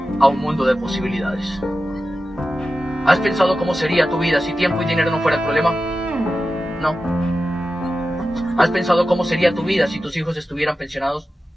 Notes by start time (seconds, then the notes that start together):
Already playing: F4 C5
0.08 G2 A#3
0.84 F3 G3
1.62 D4 A#4
2.36 D2 C4
3.15 A3
3.91 D4 F4 A4
4.69 A2 E4
5.48 A3
6.26 E3 C#4 A4
7.03 F2 F3
7.81 C4
8.21 A#3
8.58 A3 F4 A4
9.40 G2 A3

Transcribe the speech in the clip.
a un mundo de posibilidades. ¿Has pensado cómo sería tu vida si tiempo y dinero no fuera el problema? No. ¿Has pensado cómo sería tu vida si tus hijos estuvieran pensionados?